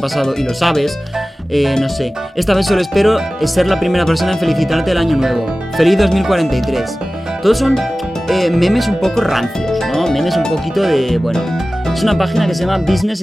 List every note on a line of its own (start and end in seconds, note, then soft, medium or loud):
0.00 0.18 E2 medium
0.00 0.11 F#5 medium
0.11 0.20 B3 medium
0.11 0.20 E4 loud
0.11 0.21 B4 loud
0.11 0.23 E5 medium
0.11 0.21 G5 loud
0.24 0.36 D5 loud
0.36 0.69 B1 medium
0.36 0.49 E5 loud
0.49 0.57 B4 loud
0.61 0.71 B3 medium
0.61 0.71 E4 loud
0.61 0.72 B4 medium
0.61 0.72 G5 medium
0.75 0.87 D5 loud
0.87 1.20 A1 medium
0.87 1.00 C5 medium
1.13 1.22 A3 medium
1.13 1.23 E4 loud
1.13 1.23 C5 medium
1.13 1.23 A5 loud
1.39 1.71 E2 medium
1.64 1.73 A3 medium
1.64 1.74 E4 medium
1.64 1.74 C5 loud
1.64 1.74 A5 medium
1.76 1.89 E5 loud
1.89 2.23 D2 medium
1.89 1.97 D5 loud
2.15 2.24 A3 medium
2.15 2.25 F#4 medium
2.15 2.25 D5 medium
2.15 2.25 F#5 medium
2.41 2.74 A1 medium
2.54 2.66 G5 medium
2.66 2.75 A3 medium
2.66 2.76 F#4 medium
2.66 2.76 D5 medium
2.66 2.76 F#5 medium
2.66 2.79 A5 loud
2.80 3.39 G5 medium
2.92 3.25 E2 medium
2.92 3.17 G3 medium
3.05 3.43 E4 medium
3.17 3.54 G3 medium
3.17 3.27 B3 medium
3.17 3.27 E4 loud
3.17 3.27 B4 medium
3.17 3.27 G5 loud
3.31 3.66 B3 medium
3.43 3.76 B1 medium
3.43 4.19 E4 medium
3.56 3.92 G4 medium
3.68 3.93 G3 medium
3.68 3.77 B3 medium
3.68 3.78 E4 medium
3.68 3.78 B4 medium
3.68 4.04 G5 medium
3.68 3.78 G5 medium
3.82 4.17 E3 medium
3.94 4.27 E2 loud
3.94 4.30 G3 medium
4.07 4.19 A5 loud
4.19 4.29 B3 loud
4.19 4.56 E4 medium
4.19 4.29 E4 loud
4.19 4.29 B4 loud
4.19 4.32 G5 medium
4.19 4.29 G5 loud
4.32 4.57 G3 medium
4.32 4.68 E5 loud
4.45 4.67 C2 medium
4.45 4.70 B3 medium
4.58 4.94 G3 medium
4.70 4.93 B1 medium
4.70 4.80 B3 medium
4.70 4.96 B3 medium
4.70 4.80 E4 medium
4.70 4.80 B4 medium
4.70 4.80 G5 loud
4.84 4.96 E4 medium
4.96 5.29 A1 medium
4.96 5.32 A3 medium
5.10 5.45 E4 medium
5.22 5.31 A3 loud
5.22 5.58 C4 medium
5.22 5.31 E4 loud
5.22 5.31 C5 medium
5.22 5.32 A5 medium
5.35 5.71 A3 medium
5.48 5.80 E1 medium
5.48 5.72 E4 medium
5.61 5.85 G4 medium
5.72 5.82 A3 medium
5.72 5.82 E4 medium
5.72 5.99 E4 medium
5.72 5.82 C5 loud
5.72 6.09 E5 medium
5.72 5.83 A5 medium
5.86 5.99 G4 medium
5.99 6.31 D2 medium
5.99 6.34 A3 medium
6.11 6.23 D4 medium
6.11 6.24 G5 medium
6.24 6.33 A3 medium
6.24 6.48 D4 medium
6.24 6.33 F#4 loud
6.24 6.33 D5 loud
6.24 6.37 F#5 medium
6.24 6.34 F#5 loud
6.37 6.61 A3 medium
6.37 6.75 E5 loud
6.50 6.71 C2 medium
6.50 6.74 D4 medium
6.62 6.98 A3 medium
6.75 6.97 D2 medium
6.75 6.84 A3 medium
6.75 6.87 D4 medium
6.75 6.84 F#4 medium
6.75 6.84 D5 loud
6.75 6.85 F#5 medium
6.88 7.01 D4 medium
7.01 7.33 E2 medium
7.01 7.25 G3 medium
7.14 7.51 E4 medium
7.26 7.62 G3 medium
7.26 7.35 B3 medium
7.26 7.35 E4 medium
7.26 7.35 B4 loud
7.26 7.36 G5 loud
7.39 7.74 B3 medium
7.51 7.84 B1 medium
7.51 8.15 E4 medium
7.64 8.00 G4 medium
7.77 8.01 G3 medium
7.77 7.86 B3 medium
7.77 7.86 E4 medium
7.77 7.86 B4 medium
7.77 8.13 G5 medium
7.77 7.87 G5 loud
7.89 8.25 E3 medium
8.02 8.35 E2 loud
8.02 8.27 G3 medium
8.15 8.51 E4 medium
8.15 8.28 A5 loud
8.27 8.64 G3 medium
8.27 8.37 B3 medium
8.27 8.37 E4 medium
8.27 8.37 B4 loud
8.27 8.41 G5 medium
8.27 8.38 G5 loud
8.41 8.77 B3 medium
8.41 8.76 E5 loud
8.54 8.86 B1 loud
8.54 8.89 E4 medium
8.67 9.02 G4 medium
8.78 9.05 G3 medium
8.78 8.88 B3 medium
8.78 8.88 E4 medium
8.78 8.88 B4 loud
8.78 8.89 G5 medium
8.92 9.05 E3 medium
9.04 9.37 A1 medium
9.04 9.40 E4 medium
9.04 9.16 C5 medium
9.17 9.42 G4 medium
9.17 9.29 B4 medium
9.29 9.39 A3 loud
9.29 9.54 A3 medium
9.29 9.39 E4 loud
9.29 9.39 C5 medium
9.29 9.42 D5 medium
9.29 9.39 A5 loud
9.43 9.79 G4 medium
9.43 9.55 D#5 medium
9.55 9.88 E1 medium
9.55 9.91 A3 medium
9.55 9.68 E5 loud
9.68 10.04 E4 medium
9.68 9.81 A4 medium
9.80 9.90 A3 medium
9.80 9.90 E4 loud
9.80 10.06 G4 medium
9.80 9.93 C5 medium
9.80 9.90 C5 medium
9.80 9.90 A5 loud
9.94 10.06 C4 medium
9.94 10.06 E5 loud
10.06 10.39 D2 medium
10.06 10.18 D4 medium
10.06 10.19 F#5 loud
10.19 10.43 D4 medium
10.19 10.32 G5 loud
10.31 10.41 A3 loud
10.31 10.57 A3 medium
10.31 10.41 F#4 medium
10.31 10.41 D5 loud
10.31 10.44 F#5 medium
10.31 10.41 F#5 medium
10.44 10.57 D4 medium
10.44 10.57 A5 loud
10.57 10.90 E2 medium
10.57 10.93 G3 medium
10.57 10.65 G5 loud
10.70 11.06 B3 medium
10.82 10.92 B3 medium
10.82 11.09 E4 medium
10.82 10.92 E4 medium
10.82 10.92 B4 loud
10.82 10.93 G5 medium
10.96 11.09 G3 medium
11.08 11.57 E2 medium
11.08 11.41 E2 medium
11.33 11.46 E3 medium
11.33 11.47 G3 medium
11.33 11.40 G3 medium
11.33 11.47 B3 loud
11.33 11.40 B3 medium
11.33 11.41 E4 medium
11.33 11.46 E4 medium
11.47 11.60 B3 medium
11.47 11.59 E4 medium
11.47 11.59 F#5 medium
11.59 11.92 B1 medium
11.59 12.08 B2 medium
11.59 11.72 G5 loud
11.72 11.85 F#5 medium
11.85 11.97 E3 medium
11.85 11.98 G3 medium
11.85 11.91 G3 medium
11.85 11.98 B3 medium
11.85 11.91 B3 medium
11.85 11.92 E4 medium
11.85 11.97 E4 loud
11.85 11.97 E5 medium
11.98 12.11 B3 medium
11.98 12.10 E4 medium
11.98 12.33 E5 loud
12.11 12.43 E2 medium
12.11 12.59 E2 medium
12.35 12.48 E3 medium
12.35 12.48 G3 medium
12.35 12.42 G3 medium
12.35 12.49 B3 medium
12.35 12.42 B3 medium
12.35 12.47 E4 medium
12.35 12.42 E4 medium
12.48 12.62 B3 medium
12.48 12.61 E4 medium
12.61 12.83 C2 medium
12.61 12.86 F#2 medium
12.61 12.74 B4 medium
12.75 12.87 E5 medium
12.87 13.04 B1 loud
12.87 13.04 G2 medium
12.87 12.93 G3 medium
12.87 12.93 B3 medium
12.87 12.94 E4 medium
12.87 12.99 G5 medium
13.00 13.04 B5 medium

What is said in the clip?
pasado y lo sabes. Eh, no sé. Esta vez solo espero ser la primera persona en felicitarte el año nuevo. Feliz 2043. Todos son eh, memes un poco rancios, ¿no? Memes un poquito de, bueno. Es una página que se llama Business